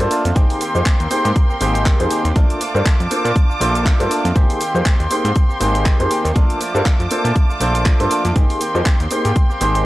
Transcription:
Already playing: A3 D5 A5
0.00 A#3 D4 F4 A4 C5, closed hi-hat, shaker
0.10 A3 D4 F4, open hi-hat, shaker
0.25 F2, closed hi-hat, shaker
0.35 G#1 D#3 A#3 C4 D#4 G4 G#4 A#4 C5 G5 C6, kick, closed hi-hat, shaker
0.50 open hi-hat, shaker
0.60 D#3 A#3 C4 G4, open hi-hat, shaker
0.75 F2 A#3 C4 D#4 G4 G#4 C5, shaker
0.86 D#3 A#3 G4, kick, clap, closed hi-hat, shaker
1.00 D#2 A#3 C4 G4, closed hi-hat, shaker
1.10 A#3 D#4 G4 G#4 C5, open hi-hat, shaker
1.25 G#2 A#3 C4 G4, closed hi-hat, shaker
1.36 kick, closed hi-hat, shaker
1.50 A#3 C4 G4, shaker
1.60 G#1 D#3 G#3 A#3 C4 D#4 G4 C5, open hi-hat, shaker
1.75 A#3 C4 G4, closed hi-hat, shaker
1.86 D#3 A#3 C4 G4, kick, clap, closed hi-hat, shaker
2.00 F2 A#3 C4 D#4 G4 G#4 C5, closed hi-hat, shaker
2.11 D#3 A#3 C4 G4, open hi-hat, shaker
2.25 D#2, closed hi-hat, shaker
2.36 A#1 A3 A#3 D4 F4 A4 C5 A5 D6, kick, closed hi-hat, shaker
2.50 closed hi-hat, shaker
2.60 A3 D4 F4, open hi-hat, shaker
2.74 G2 A#3 D4 F4 A4 C5, shaker
2.85 A3 D4, kick, clap, closed hi-hat, shaker
2.99 F2 D4 F4, closed hi-hat, shaker
3.10 A#3 D4 F4 A4 C5, open hi-hat, shaker
3.24 A#2 D4 F4, closed hi-hat, shaker
3.36 kick, closed hi-hat, shaker
3.50 D4 F4, shaker
3.60 A#1 A3 D4 F4 A4 C5, open hi-hat, shaker
3.74 D4 F4, closed hi-hat, shaker
3.85 A3 F4, kick, clap, closed hi-hat, shaker
4.00 G2 A#3 D4 F4 A4 C5, closed hi-hat, shaker
4.10 A3 D4 F4, open hi-hat, shaker
4.25 F2, closed hi-hat, shaker
4.35 G#1 D#3 A#3 C4 D#4 G4 G#4 C5 G5 C6, kick, closed hi-hat, shaker
4.50 open hi-hat, shaker
4.60 D#3 A#3 C4 G4, open hi-hat, shaker
4.74 F2 A#3 C4 D#4 G4 G#4 C5, shaker
4.85 D#3 G4, kick, clap, closed hi-hat, shaker
4.99 D#2 A#3 C4 G4, closed hi-hat, shaker
5.10 A#3 D#4 G4 G#4 C5, open hi-hat, shaker
5.24 G#2 A#3 C4 G4, closed hi-hat, shaker
5.36 kick, closed hi-hat, shaker
5.49 A#3 C4 G4, shaker
5.60 G#1 D#3 G#3 A#3 C4 D#4 G4 C5, open hi-hat, shaker
5.74 A#3 C4 G4, closed hi-hat, shaker
5.85 D#3 A#3 C4 G4, kick, clap, closed hi-hat, shaker
5.99 F2 A#3 C4 D#4 G4 G#4 C5, closed hi-hat, shaker
6.10 D#3 A#3 C4 G4, open hi-hat, shaker
6.25 D#2, closed hi-hat, shaker
6.35 A#1 F3 A3 A#3 D4 F4 A4 C5 A5 D6, kick, closed hi-hat, shaker
6.50 closed hi-hat, shaker
6.60 F3 A3 D4 F4, open hi-hat, shaker
6.74 G2 A3 A#3 D4 F4 A4 C5, shaker
6.85 F3 A3 D4 F4, kick, clap, closed hi-hat, shaker
6.99 F2 A3 D4 F4, closed hi-hat, shaker
7.11 A#3 D4 F4 A4 C5, open hi-hat, shaker
7.24 A#2 A3 D4 F4, closed hi-hat, shaker
7.36 kick, closed hi-hat, shaker
7.50 A3 D4 F4, shaker
7.60 A#1 F3 A3 D4 F4 A4 C5, open hi-hat, shaker
7.75 A3 D4 F4, closed hi-hat, shaker
7.86 F3 A3 D4 F4, kick, clap, closed hi-hat, shaker
8.00 G2 A#3 D4 F4 A4 C5, closed hi-hat, shaker
8.10 F3 A3 D4 F4, open hi-hat, shaker
8.25 F2, closed hi-hat, shaker
8.36 G#1 D#3 A#3 C4 D#4 G4 G#4 C5 G5 C6, kick, closed hi-hat, shaker
8.50 open hi-hat, shaker
8.60 D#3 A#3 C4 G4, open hi-hat, shaker
8.75 F2 A#3 C4 D#4 G4 G#4 C5, shaker
8.86 D#3 A#3 C4 G4, kick, clap, closed hi-hat, shaker
9.00 D#2 A#3 C4 G4, closed hi-hat, shaker
9.11 A#3 D#4 G4 G#4 C5, open hi-hat, shaker
9.25 G#2 A#3 C4 G4, closed hi-hat, shaker
9.36 kick, closed hi-hat, shaker
9.50 A#3 C4 G4, shaker
9.60 G#1 D#3 G#3 A#3 C4 D#4 G4 C5, open hi-hat, shaker
9.74 A#3 C4 G4, closed hi-hat, shaker

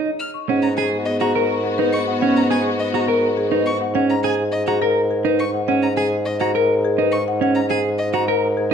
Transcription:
0.06 D#5
0.19 F6
0.34 C#6
0.48 G#2 B3 C#4 F#4 F#5
0.62 A#5
0.77 G#4 G#5
1.05 D#5
1.20 F#4 G#4 A#5
1.35 A#4
1.64 G#4
1.78 D#4 B4
1.93 C#6
2.08 F#5
2.21 C#4 F#5
2.36 A#5
2.50 G#4 G#5
2.80 D#5
2.94 F#4 G#4 A#5
3.08 A#4
3.37 G#4
3.51 D#4 B4
3.66 C#6
3.81 F#5
3.95 C#4 F#5
4.10 A#5
4.23 G#4 G#5
4.52 D#5
4.67 F#4 G#4 A#5
4.82 A#4
5.11 G#4
5.25 D#4 B4
5.39 C#6
5.54 F#5
5.68 C#4 F#5
5.82 A#5
5.97 G#4 G#5
6.25 D#5
6.40 F#4 G#4 A#5
6.55 A#4
6.84 G#4
6.98 D#4 B4
7.12 C#6
7.28 F#5
7.41 C#4 F#5
7.55 A#5
7.69 G#4 G#5
7.98 D#5
8.13 F#4 G#4 A#5
8.28 A#4
8.57 G#4

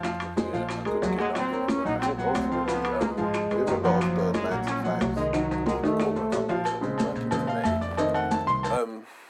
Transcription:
Already playing: F2
0.03 F3 F4 F5, high bongo, high conga, high timbale, maracas
0.20 high bongo, high conga, high timbale, maracas
0.36 G#3 G#4 C5, high bongo, high conga, low timbale, maracas
0.53 A#1 F3 F4 F5, high bongo, high conga, maracas
0.69 high bongo, high conga, high timbale, maracas
0.85 D2 G#3 G#4 A#4, high bongo, high conga, high timbale, maracas
1.02 D#2 F#3, high bongo, low bongo, high conga, low timbale, maracas
1.18 F#3 G#3 F#4 F#5, high conga, high timbale, maracas
1.35 F#3 C4 F#4 F#5, high bongo, high conga, high timbale, maracas
1.52 A#3 A#4 C#5, high bongo, high conga, maracas
1.67 C#4, high bongo, high conga, high timbale, low timbale, maracas
1.85 A#1 F#3 D#4 F#4 F#5, high bongo, high conga, maracas
2.00 C4, high bongo, high conga, high timbale, maracas
2.17 F#3 C4 F#4 F#5, high bongo, high conga, maracas
2.35 C#2, high bongo, low bongo, high conga, high timbale, low timbale, maracas
2.51 F3 F4 F5, maracas
2.65 F3 B3 F4 F5, high bongo, high conga, high timbale, maracas
2.85 high bongo, high conga, high timbale, maracas
2.99 G#3 A#3 G#4 B4, high bongo, high conga, low timbale, maracas
3.15 G#1 F3 G#3 F4 F5, high bongo, high conga, maracas
3.34 high bongo, high conga, high timbale, maracas
3.51 G#1 G#3 G#4 B4, high bongo, high conga, high timbale, maracas
3.65 F#1 D#3, high bongo, low bongo, high conga, low timbale, maracas
3.82 F3 F#3 F#4 F#5, high conga, high timbale, maracas
4.00 F#3 F#4 F#5, high bongo, high conga, high timbale, maracas
4.17 A#3 A#4 C#5, high bongo, high conga, maracas
4.32 G#3, high bongo, high conga, high timbale, low timbale, maracas
4.49 A#1 F#3 A#3 F#4 F#5, high bongo, high conga, maracas
4.65 C#4, high bongo, high conga, high timbale, maracas
4.82 F3 F#3 F#4 F#5, high bongo, high conga, maracas
4.99 C2 F#3, high bongo, low bongo, high conga, high timbale, low timbale, maracas
5.16 D#3 G#3 D#4 D#5, high conga, maracas
5.33 D#3 F#3 D#4 D#5, high bongo, high conga, high timbale, maracas
5.49 F#3, high bongo, high conga, high timbale, maracas
5.66 F#3 G#3 F#4 A#4, high bongo, high conga, maracas
5.82 F2 D#3 A3 D#4 D#5, high bongo, high conga, low timbale, maracas
5.99 high bongo, low timbale, maracas
6.16 C2 A3 A4 C5, high bongo, high conga, low timbale, maracas
6.32 A#1, high bongo, low bongo, high conga, low timbale, maracas
6.49 F3 F4 F5, high conga, low timbale, maracas
6.65 cowbell, high conga, low agogo, maracas
6.81 C#3 G#3 C4, high conga, maracas
6.98 cowbell, high conga, low agogo, maracas
7.15 A#2, cowbell, high conga, maracas
7.31 C#3 G#3 C4, cowbell, high conga, low conga, low agogo, maracas
7.47 F5, high conga, low agogo, maracas
7.64 F2 E5, cowbell, high conga, low agogo, maracas
7.81 D5, high conga, maracas
7.97 D#3 A3 C4 D#5, cowbell, high conga, low agogo, maracas
8.14 F#5, high conga, low agogo, maracas
8.31 A5, cowbell, high conga, maracas
8.47 C2 C6, high conga, maracas
8.63 A5, cowbell, high conga, low agogo, maracas

